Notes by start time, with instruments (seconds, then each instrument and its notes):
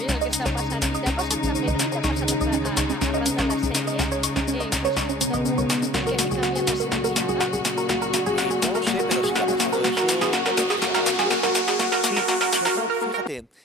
Already playing: string section C#3 G#3 D#4, synth drone C#3 C#4
0.09 analog synth bass C#2, synth arpeggio sound C#4, snare, shaker
0.21 synth arpeggio sound D#5, shaker
0.33 synth arpeggio sound C#4, closed hi-hat, shaker
0.46 analog synth bass C#2, synth arpeggio sound C#5, snare, shaker
0.57 synth arpeggio sound C#6, shaker
0.70 synth arpeggio sound C#4, mid tom, shaker
0.82 analog synth bass C#2, synth arpeggio sound C#4, snare, closed hi-hat, shaker
0.94 synth arpeggio sound D#5, shaker
1.06 analog synth bass C#2, synth arpeggio sound C#4, snare, shaker
1.19 synth arpeggio sound C#5, shaker
1.31 analog synth lead D#4, synth arpeggio sound C#6, closed hi-hat, shaker
1.43 analog synth bass B1, synth arpeggio sound C#4, shaker
1.55 synth arpeggio sound C#4, shaker
1.68 analog synth bass C#2, synth arpeggio sound D#5, shaker
1.79 synth arpeggio sound C#4, snare, closed hi-hat, shaker
1.92 synth arpeggio sound C#5, mid tom, shaker
2.04 analog synth bass C#2, analog synth lead D#4, synth arpeggio sound C#6, snare, shaker
2.16 synth arpeggio sound C#4, shaker
2.28 synth arpeggio sound C#4, closed hi-hat, shaker
2.41 analog synth bass C#2, synth arpeggio sound D#5, shaker
2.53 synth arpeggio sound C#4, shaker
2.65 synth arpeggio sound C#5, mid tom, shaker
2.77 analog synth bass C#2, synth arpeggio sound C#6, snare, closed hi-hat, shaker
2.90 synth arpeggio sound C#4, shaker
3.01 analog synth bass C#2, analog synth lead C#4, synth arpeggio sound C#4, snare, shaker
3.14 synth arpeggio sound D#5, shaker
3.26 synth arpeggio sound C#4, closed hi-hat, shaker
3.38 analog synth bass B1, synth arpeggio sound C#5, snare, shaker
3.50 synth arpeggio sound C#6, shaker
3.63 analog synth bass C#2, synth arpeggio sound C#4, shaker
3.75 synth arpeggio sound C#4, snare, closed hi-hat, mid tom, shaker
3.87 synth arpeggio sound D#5, shaker
3.99 analog synth bass C#2, synth arpeggio sound C#4, snare, shaker
4.12 synth arpeggio sound C#5, shaker
4.23 synth arpeggio sound C#6, closed hi-hat, shaker
4.36 analog synth bass C#2, synth arpeggio sound C#4, snare, shaker
4.48 synth arpeggio sound C#4, shaker
4.60 synth arpeggio sound D#5, mid tom, shaker
4.72 analog synth bass C#2, synth arpeggio sound C#4, snare, closed hi-hat, shaker
4.85 synth arpeggio sound C#5, shaker
4.97 analog synth bass C#2, synth arpeggio sound C#6, snare, shaker
5.09 synth arpeggio sound C#4, shaker
5.21 analog synth lead B3, synth arpeggio sound C#4, closed hi-hat, shaker
5.34 analog synth bass B1, synth arpeggio sound D#5, shaker
5.45 synth arpeggio sound C#4, shaker
5.58 analog synth bass C#2, synth arpeggio sound C#5, shaker
5.70 synth arpeggio sound C#6, snare, closed hi-hat, shaker
5.82 synth arpeggio sound C#4, mid tom, shaker
5.94 analog synth bass C#2, string section A#2 F#4, synth arpeggio sound A#3, analog synth lead F#4, snare, riser, shaker
6.07 synth arpeggio sound A#4, shaker
6.19 synth arpeggio sound A#3, snare, closed hi-hat, shaker
6.31 analog synth bass C#2, synth arpeggio sound G#4, shaker
6.43 synth arpeggio sound F#5, snare, shaker
6.56 synth arpeggio sound G#4, mid tom, shaker
6.67 analog synth bass C#2, synth arpeggio sound A#3, snare, closed hi-hat, shaker
6.80 synth arpeggio sound A#4, shaker
6.92 analog synth bass C#2, synth arpeggio sound A#3, analog synth lead F#4, snare, shaker
7.04 synth arpeggio sound A#4, shaker
7.16 synth arpeggio sound A#3, snare, closed hi-hat, shaker
7.29 analog synth bass C#2, synth arpeggio sound G#4, shaker
7.40 synth arpeggio sound F#5, snare, shaker
7.53 analog synth bass C#2, synth arpeggio sound G#4, shaker
7.65 synth arpeggio sound A#3, snare, closed hi-hat, mid tom, shaker
7.78 synth arpeggio sound A#4, shaker
7.89 analog synth bass C#2, synth arpeggio sound A#3, analog synth lead F#4, snare, shaker
8.02 synth arpeggio sound A#4, shaker
8.14 synth arpeggio sound A#3, snare, closed hi-hat, shaker
8.26 analog synth bass C#2, synth arpeggio sound G#4, shaker
8.38 synth arpeggio sound F#5, snare, shaker
8.51 synth arpeggio sound G#4, mid tom, shaker
8.62 analog synth bass C#2, synth arpeggio sound A#3, snare, closed hi-hat, shaker
8.75 synth arpeggio sound A#4, shaker
8.87 analog synth bass C#2, synth arpeggio sound A#3, analog synth lead F#4, snare, shaker
8.99 synth arpeggio sound A#4, shaker
9.11 synth arpeggio sound A#3, snare, closed hi-hat, shaker
9.24 analog synth bass C#2, synth arpeggio sound G#4, shaker
9.35 synth arpeggio sound F#5, snare, shaker
9.48 analog synth bass C#2, synth arpeggio sound G#4, shaker
9.60 synth arpeggio sound A#3, snare, closed hi-hat, shaker
9.73 synth arpeggio sound A#4, mid tom, shaker
9.84 analog synth bass C#2, synth arpeggio sound A#3, string section A#3, analog synth lead F#4, snare, shaker
9.97 synth arpeggio sound A#4, snare, shaker
10.09 synth arpeggio sound A#3, snare, closed hi-hat, shaker
10.21 analog synth bass C#2, synth arpeggio sound G#4, snare, shaker
10.33 synth arpeggio sound A#3, analog synth lead F#4, snare, shaker
10.46 synth arpeggio sound A#4, snare, mid tom, shaker
10.57 analog synth bass C#2, synth arpeggio sound A#3, snare, closed hi-hat, shaker
10.70 synth arpeggio sound G#4, snare, shaker
10.82 analog synth bass C#2, synth arpeggio sound A#3, analog synth lead F#4, snare, shaker
10.95 synth arpeggio sound A#4, snare, shaker
11.06 synth arpeggio sound A#3, snare, closed hi-hat, shaker
11.19 analog synth bass C#2, synth arpeggio sound G#4, snare, shaker
11.31 synth arpeggio sound A#3, analog synth lead F#4, snare, shaker
11.43 analog synth bass C#2, synth arpeggio sound A#4, snare, shaker
11.55 synth arpeggio sound A#3, snare, closed hi-hat, mid tom, shaker
11.68 synth arpeggio sound G#4, snare, shaker
11.79 analog synth bass C#2, synth arpeggio sound A#3, analog synth lead F#4, snare, shaker
11.92 synth arpeggio sound A#4, snare, shaker
12.04 synth arpeggio sound A#3, analog synth lead F#4, snare, closed hi-hat, shaker
12.16 analog synth bass C#2, synth arpeggio sound A#4, snare, shaker
12.28 synth arpeggio sound A#3, analog synth lead F#4, snare, shaker
12.41 synth arpeggio sound A#4, snare, mid tom, shaker
12.53 analog synth bass C#2, synth arpeggio sound A#3, analog synth lead F#4, snare, closed hi-hat, shaker
12.65 synth arpeggio sound A#4, snare, shaker
12.77 synth arpeggio sound A#3
12.90 synth arpeggio sound A#4
13.02 synth arpeggio sound A#3
13.14 synth arpeggio sound A#4